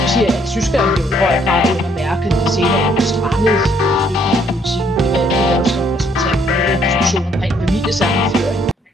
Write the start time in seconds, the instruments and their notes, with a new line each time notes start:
Already playing: fingered electric bass C2, overdriven electric guitar F3 G3 F4 G4, transistor combo organ F4
0.28 fingered electric bass C2, muted overdriven electric guitar stroke, snare, open hi-hat
0.62 fingered electric bass C2, transistor combo organ E4, kick, open hi-hat
0.79 overdriven electric guitar F3 G3 F4 G4
0.95 fingered electric bass C2, muted overdriven electric guitar stroke, kick, open hi-hat
1.12 overdriven electric guitar F3 G3 F4 G4
1.29 fingered electric bass C2, transistor combo organ G3 C4 F4, open hi-hat
1.47 overdriven electric guitar F3 G3 F4 G4
1.62 fingered electric bass F2, transistor combo organ G4, snare, open hi-hat
1.79 muted overdriven electric guitar stroke
1.89 transistor combo organ G4
1.96 fingered electric bass F1, transistor combo organ F4, open hi-hat
2.29 fingered electric bass G1, transistor combo organ A3 A#3 E4 F4, kick, open hi-hat
2.47 muted overdriven electric guitar stroke
2.55 transistor combo organ F4
2.63 fingered electric bass G1, overdriven electric guitar G3 A#3 D4 G4, open hi-hat
2.75 transistor combo organ G4
2.97 fingered electric bass G1, transistor combo organ F4, muted overdriven electric guitar stroke, snare, open hi-hat
3.32 fingered electric bass G1, transistor combo organ A#4, kick, open hi-hat
3.47 overdriven electric guitar G3 A#3 D4 G4
3.64 fingered electric bass G1, muted overdriven electric guitar stroke, kick, open hi-hat
3.80 overdriven electric guitar G3 A#3 D4 G4
3.99 fingered electric bass G1, open hi-hat
4.15 overdriven electric guitar G3 A#3 D4 G4
4.32 fingered electric bass A#1, snare, open hi-hat
4.49 muted overdriven electric guitar stroke
4.64 fingered electric bass B1, transistor combo organ F4, open hi-hat
4.79 transistor combo organ A4
4.96 fingered electric bass C2, transistor combo organ G3 C4 F4 G4, kick, open hi-hat
5.13 transistor combo organ A#4, muted overdriven electric guitar stroke
5.31 fingered electric bass C2, overdriven electric guitar F3 G3 F4 G4, open hi-hat
5.48 transistor combo organ A4
5.65 fingered electric bass C2, transistor combo organ F4, muted overdriven electric guitar stroke, snare, open hi-hat
5.80 transistor combo organ G4
6.00 fingered electric bass C2, kick, open hi-hat
6.16 overdriven electric guitar F3 G3 F4 G4, transistor combo organ E4
6.32 fingered electric bass C2, muted overdriven electric guitar stroke, kick, open hi-hat
6.48 overdriven electric guitar F3 G3 F4 G4, transistor combo organ F4
6.67 fingered electric bass C2, transistor combo organ G3 C4 F4, open hi-hat
6.82 overdriven electric guitar F3 G3 F4 G4
7.00 fingered electric bass F2, snare
7.16 muted overdriven electric guitar stroke
7.33 fingered electric bass A1, mid tom
7.50 floor tom
7.60 transistor combo organ E4
7.68 fingered electric bass G1, transistor combo organ D4, kick, open hi-hat
7.85 muted overdriven electric guitar stroke
8.00 fingered electric bass G1, overdriven electric guitar G3 A#3 D4 G4, transistor combo organ A3 A#3 F4, open hi-hat
8.34 fingered electric bass G1, muted overdriven electric guitar stroke, snare, open hi-hat
8.68 open hi-hat